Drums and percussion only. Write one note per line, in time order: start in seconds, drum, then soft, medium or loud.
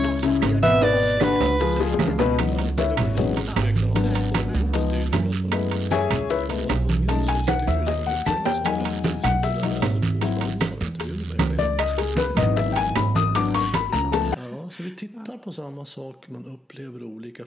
0.03 high bongo medium
0.03 high conga soft
0.03 long guiro medium
0.03 maracas medium
0.23 high bongo soft
0.23 high conga soft
0.23 high timbale medium
0.23 maracas soft
0.42 high bongo medium
0.42 low bongo medium
0.42 high conga soft
0.42 high timbale loud
0.42 low timbale medium
0.42 short guiro medium
0.42 claves medium
0.42 maracas medium
0.62 high conga medium
0.62 short guiro medium
0.62 maracas soft
0.82 high bongo medium
0.82 high timbale loud
0.82 long guiro medium
0.82 maracas medium
1.01 high bongo soft
1.01 high conga soft
1.01 maracas soft
1.20 high bongo medium
1.20 high conga medium
1.20 low timbale medium
1.20 short guiro medium
1.20 claves medium
1.20 maracas medium
1.41 high bongo soft
1.41 low timbale medium
1.41 short guiro medium
1.41 maracas soft
1.60 high bongo medium
1.60 high conga soft
1.60 long guiro medium
1.60 maracas medium
1.80 high bongo medium
1.80 high conga soft
1.80 maracas soft
1.94 high bongo medium
1.99 high conga medium
1.99 low timbale medium
1.99 short guiro medium
1.99 claves medium
1.99 maracas medium
2.08 low bongo medium
2.19 low bongo medium
2.19 low timbale medium
2.19 short guiro medium
2.19 maracas soft
2.38 high bongo medium
2.38 high timbale medium
2.38 long guiro medium
2.38 claves medium
2.38 maracas medium
2.58 high bongo soft
2.58 high conga soft
2.58 high timbale medium
2.58 maracas soft
2.78 high bongo medium
2.78 high conga medium
2.78 low timbale medium
2.78 short guiro medium
2.78 maracas medium
2.97 high bongo soft
2.97 high conga soft
2.97 low conga medium
2.97 high timbale loud
2.97 short guiro medium
2.97 claves medium
2.97 maracas soft
3.17 high bongo medium
3.17 high conga soft
3.17 low conga medium
3.17 long guiro medium
3.17 maracas medium
3.37 high bongo soft
3.37 high conga soft
3.37 high timbale medium
3.37 maracas soft
3.56 high bongo medium
3.56 low bongo medium
3.56 high conga soft
3.56 high timbale medium
3.56 low timbale medium
3.56 short guiro medium
3.56 claves medium
3.56 maracas medium
3.76 high conga medium
3.76 short guiro medium
3.76 maracas soft
3.95 high bongo medium
3.95 high conga soft
3.95 high timbale medium
3.95 long guiro medium
3.95 maracas medium
4.15 high bongo soft
4.15 high conga soft
4.15 high timbale medium
4.15 maracas soft
4.34 high bongo medium
4.34 high conga medium
4.34 high timbale loud
4.34 low timbale medium
4.34 short guiro medium
4.34 claves medium
4.34 maracas medium
4.54 high bongo soft
4.54 short guiro medium
4.54 maracas soft
4.73 high bongo medium
4.73 high conga soft
4.73 high timbale medium
4.73 long guiro medium
4.73 maracas medium
4.93 high conga soft
4.93 maracas soft
5.12 high bongo medium
5.12 low bongo medium
5.12 high conga medium
5.12 high timbale medium
5.12 low timbale medium
5.12 short guiro medium
5.12 claves medium
5.12 maracas medium
5.32 high bongo soft
5.32 short guiro medium
5.32 maracas soft
5.52 high bongo medium
5.52 high conga soft
5.52 high timbale loud
5.52 long guiro medium
5.52 claves medium
5.52 maracas medium
5.71 high bongo soft
5.71 high conga soft
5.71 high timbale medium
5.71 maracas soft
5.91 high bongo medium
5.91 high conga medium
5.91 low timbale medium
5.91 short guiro medium
5.91 maracas medium
6.11 high bongo soft
6.11 high conga soft
6.11 low conga medium
6.11 high timbale loud
6.11 short guiro medium
6.11 claves medium
6.11 maracas soft
6.30 high bongo medium
6.30 high conga soft
6.30 long guiro medium
6.30 maracas medium
6.50 high bongo soft
6.50 high conga soft
6.50 high timbale medium
6.50 maracas soft
6.69 high bongo medium
6.69 low bongo medium
6.69 high conga soft
6.69 high timbale medium
6.69 low timbale medium
6.69 short guiro medium
6.69 claves medium
6.69 maracas medium
6.89 high conga medium
6.89 short guiro medium
6.89 maracas soft
7.08 high bongo medium
7.08 high conga soft
7.08 high timbale medium
7.08 long guiro medium
7.08 maracas medium
7.29 high bongo soft
7.29 high conga soft
7.29 high timbale medium
7.29 maracas soft
7.47 high bongo medium
7.47 high conga medium
7.47 high timbale loud
7.47 short guiro medium
7.47 claves medium
7.47 maracas medium
7.67 high bongo soft
7.67 high timbale medium
7.67 short guiro medium
7.67 maracas soft
7.87 high bongo medium
7.87 high conga soft
7.87 low timbale medium
7.87 long guiro medium
7.87 maracas medium
8.07 high conga soft
8.07 maracas soft
8.26 high bongo medium
8.26 low bongo medium
8.26 high conga medium
8.26 short guiro medium
8.26 claves medium
8.26 maracas medium
8.45 high bongo soft
8.45 low timbale loud
8.45 short guiro medium
8.45 maracas soft
8.65 high bongo medium
8.65 high conga soft
8.65 high timbale medium
8.65 long guiro medium
8.65 claves medium
8.65 maracas medium
8.84 high bongo soft
8.84 high conga soft
8.84 high timbale medium
8.84 maracas soft
9.04 high bongo medium
9.04 high conga loud
9.04 low timbale medium
9.04 short guiro medium
9.04 maracas medium
9.23 high bongo soft
9.23 high conga soft
9.23 low conga medium
9.23 high timbale medium
9.23 short guiro medium
9.23 claves medium
9.23 maracas soft
9.43 high bongo medium
9.43 high conga soft
9.43 long guiro medium
9.43 maracas medium
9.63 high bongo soft
9.63 high conga soft
9.63 high timbale medium
9.63 maracas soft
9.82 high bongo medium
9.82 low bongo medium
9.82 high conga soft
9.82 high timbale medium
9.82 low timbale medium
9.82 short guiro medium
9.82 claves medium
9.82 maracas medium
10.02 high conga medium
10.02 short guiro medium
10.02 maracas soft
10.21 high bongo medium
10.21 high timbale medium
10.21 long guiro medium
10.21 maracas medium
10.41 high bongo soft
10.41 high conga soft
10.41 high timbale medium
10.41 maracas soft
10.60 high bongo medium
10.60 high conga medium
10.60 high timbale medium
10.60 low timbale medium
10.60 short guiro medium
10.60 claves medium
10.60 maracas medium
10.80 high bongo soft
10.80 short guiro medium
10.80 maracas soft
11.00 high bongo medium
11.00 high conga soft
11.00 high timbale medium
11.00 long guiro medium
11.00 maracas medium
11.19 high conga soft
11.19 maracas soft
11.39 high bongo medium
11.39 low bongo medium
11.39 high conga medium
11.39 high timbale medium
11.39 low timbale medium
11.39 short guiro medium
11.39 claves medium
11.39 maracas medium
11.58 high bongo soft
11.58 high conga medium
11.58 short guiro medium
11.58 maracas soft
11.79 high bongo medium
11.79 high timbale loud
11.79 long guiro medium
11.79 claves medium
11.79 maracas medium
11.97 high bongo soft
11.97 high conga soft
11.97 high timbale medium
11.97 maracas soft
12.17 high bongo medium
12.17 high conga loud
12.17 low timbale medium
12.17 short guiro medium
12.17 maracas medium
12.37 high bongo soft
12.37 high conga soft
12.37 low conga medium
12.37 high timbale medium
12.37 short guiro medium
12.37 claves medium
12.37 maracas soft
12.57 high bongo medium
12.57 high conga soft
12.57 long guiro medium
12.57 maracas medium
12.76 high bongo soft
12.76 high conga soft
12.76 high timbale medium
12.76 maracas soft
12.96 high bongo medium
12.96 low bongo medium
12.96 high conga soft
12.96 high timbale medium
12.96 low timbale medium
12.96 short guiro medium
12.96 claves medium
12.96 maracas medium
13.15 high conga medium
13.15 short guiro medium
13.15 maracas soft
13.35 high bongo medium
13.35 high timbale medium
13.35 long guiro medium
13.35 maracas medium
13.54 high bongo soft
13.54 high conga soft
13.54 high timbale medium
13.54 maracas soft
13.74 high bongo medium
13.74 high conga medium
13.74 high timbale loud
13.74 low timbale medium
13.74 short guiro medium
13.74 claves medium
13.74 maracas medium
13.94 high bongo soft
13.94 short guiro medium
13.94 maracas soft
14.13 high bongo loud
14.13 high conga soft
14.13 high timbale medium
14.13 long guiro medium
14.13 maracas medium